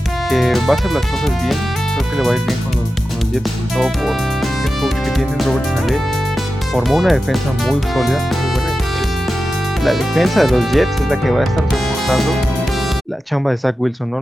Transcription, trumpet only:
0, 0, Header, 1, 2, 480
1, 0, Start_track
1, 0, Tempo, 485437
1, 57, Time_signature, 4, 2, 24, 8
1, 12865, End_track
2, 0, Start_track
2, 0, Title_t, "Trumpet"
2, 0, Program_c, 0, 56
2, 68, Note_on_c, 0, 65, 90
2, 544, Note_on_c, 0, 69, 86
2, 559, Note_off_c, 0, 65, 0
2, 777, Note_on_c, 0, 71, 88
2, 792, Note_off_c, 0, 69, 0
2, 1018, Note_off_c, 0, 71, 0
2, 1022, Note_on_c, 0, 69, 87
2, 1264, Note_on_c, 0, 65, 77
2, 1279, Note_off_c, 0, 69, 0
2, 1503, Note_on_c, 0, 67, 86
2, 1518, Note_off_c, 0, 65, 0
2, 1736, Note_on_c, 0, 69, 81
2, 1750, Note_off_c, 0, 67, 0
2, 1978, Note_on_c, 0, 71, 77
2, 1993, Note_off_c, 0, 69, 0
2, 2458, Note_off_c, 0, 71, 0
2, 3663, Note_on_c, 0, 64, 67
2, 3884, Note_off_c, 0, 64, 0
2, 3904, Note_on_c, 0, 67, 82
2, 4385, Note_on_c, 0, 72, 86
2, 4399, Note_off_c, 0, 67, 0
2, 4618, Note_on_c, 0, 74, 80
2, 4633, Note_off_c, 0, 72, 0
2, 4862, Note_on_c, 0, 72, 84
2, 4877, Note_off_c, 0, 74, 0
2, 5101, Note_off_c, 0, 72, 0
2, 5578, Note_on_c, 0, 67, 71
2, 5757, Note_on_c, 0, 71, 65
2, 5771, Note_off_c, 0, 67, 0
2, 5816, Note_on_c, 0, 69, 86
2, 5830, Note_off_c, 0, 71, 0
2, 6291, Note_off_c, 0, 69, 0
2, 6297, Note_on_c, 0, 71, 84
2, 6406, Note_off_c, 0, 71, 0
2, 6540, Note_on_c, 0, 72, 85
2, 6648, Note_off_c, 0, 72, 0
2, 6781, Note_on_c, 0, 71, 84
2, 7003, Note_off_c, 0, 71, 0
2, 7509, Note_on_c, 0, 62, 81
2, 7615, Note_off_c, 0, 62, 0
2, 7748, Note_on_c, 0, 65, 95
2, 8224, Note_on_c, 0, 69, 96
2, 8239, Note_off_c, 0, 65, 0
2, 8699, Note_off_c, 0, 69, 0
2, 8705, Note_on_c, 0, 67, 99
2, 9149, Note_off_c, 0, 67, 0
2, 9188, Note_on_c, 0, 67, 89
2, 9666, Note_on_c, 0, 64, 85
2, 9680, Note_off_c, 0, 67, 0
2, 9901, Note_on_c, 0, 67, 84
2, 9916, Note_off_c, 0, 64, 0
2, 10149, Note_on_c, 0, 69, 88
2, 10164, Note_off_c, 0, 67, 0
2, 10390, Note_on_c, 0, 67, 80
2, 10405, Note_off_c, 0, 69, 0
2, 11103, Note_off_c, 0, 67, 0
2, 11589, Note_on_c, 0, 68, 112
2, 11807, Note_off_c, 0, 68, 0
2, 11830, Note_on_c, 0, 68, 109
2, 12269, Note_off_c, 0, 68, 0
2, 12544, Note_on_c, 0, 67, 112
2, 12865, Note_off_c, 0, 67, 0
2, 12865, End_track
0, 0, End_of_file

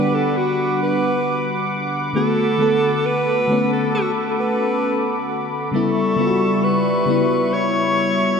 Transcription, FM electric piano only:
0, 0, Header, 1, 2, 480
1, 0, Start_track
1, 0, Key_signature, 2, "minor"
1, 0, Tempo, 895522
1, 1153, Time_signature, 4, 2, 24, 8
1, 4500, End_track
2, 0, Start_track
2, 0, Title_t, "FM electric piano"
2, 0, Program_c, 0, 5
2, 0, Control_c, 0, 64, 127
2, 0, Note_on_c, 0, 50, 72
2, 0, Note_on_c, 0, 55, 69
2, 0, Note_on_c, 0, 59, 69
2, 0, Note_on_c, 0, 62, 83
2, 0, Note_on_c, 0, 66, 80
2, 765, Note_off_c, 0, 50, 0
2, 769, Note_off_c, 0, 55, 0
2, 774, Note_off_c, 0, 59, 0
2, 777, Note_off_c, 0, 62, 0
2, 1142, Note_on_c, 0, 50, 68
2, 1150, Note_on_c, 0, 57, 67
2, 1158, Note_on_c, 0, 59, 62
2, 1160, Control_c, 0, 64, 0
2, 1164, Note_off_c, 0, 66, 0
2, 1167, Note_on_c, 0, 66, 77
2, 1256, Control_c, 0, 64, 127
2, 1352, Note_off_c, 0, 50, 0
2, 1356, Note_off_c, 0, 57, 0
2, 1360, Note_off_c, 0, 59, 0
2, 1364, Note_off_c, 0, 66, 0
2, 1383, Note_on_c, 0, 50, 70
2, 1391, Note_on_c, 0, 57, 67
2, 1398, Note_on_c, 0, 59, 70
2, 1406, Note_on_c, 0, 69, 78
2, 1797, Note_off_c, 0, 50, 0
2, 1801, Note_off_c, 0, 57, 0
2, 1804, Note_off_c, 0, 59, 0
2, 1808, Note_off_c, 0, 69, 0
2, 1863, Note_on_c, 0, 50, 71
2, 1870, Note_on_c, 0, 57, 65
2, 1878, Note_on_c, 0, 59, 66
2, 1887, Note_on_c, 0, 61, 78
2, 2685, Note_off_c, 0, 50, 0
2, 2689, Note_off_c, 0, 57, 0
2, 2693, Note_off_c, 0, 59, 0
2, 2697, Note_off_c, 0, 61, 0
2, 3063, Note_on_c, 0, 49, 68
2, 3071, Note_on_c, 0, 55, 65
2, 3079, Note_on_c, 0, 59, 64
2, 3081, Control_c, 0, 64, 0
2, 3087, Note_on_c, 0, 64, 77
2, 3178, Control_c, 0, 64, 127
2, 3272, Note_off_c, 0, 49, 0
2, 3276, Note_off_c, 0, 55, 0
2, 3280, Note_off_c, 0, 59, 0
2, 3284, Note_off_c, 0, 64, 0
2, 3302, Note_on_c, 0, 49, 73
2, 3310, Note_on_c, 0, 55, 69
2, 3318, Note_on_c, 0, 59, 66
2, 3326, Note_on_c, 0, 65, 62
2, 3355, Note_off_c, 0, 65, 0
2, 3361, Note_on_c, 0, 66, 84
2, 3716, Note_off_c, 0, 49, 0
2, 3720, Note_off_c, 0, 55, 0
2, 3725, Note_off_c, 0, 59, 0
2, 3746, Note_off_c, 0, 66, 0
2, 3782, Note_on_c, 0, 49, 70
2, 3790, Note_on_c, 0, 55, 66
2, 3798, Note_on_c, 0, 59, 67
2, 3807, Note_on_c, 0, 64, 82
2, 4500, Note_off_c, 0, 49, 0
2, 4500, Note_off_c, 0, 55, 0
2, 4500, Note_off_c, 0, 59, 0
2, 4500, Note_off_c, 0, 64, 0
2, 4500, End_track
0, 0, End_of_file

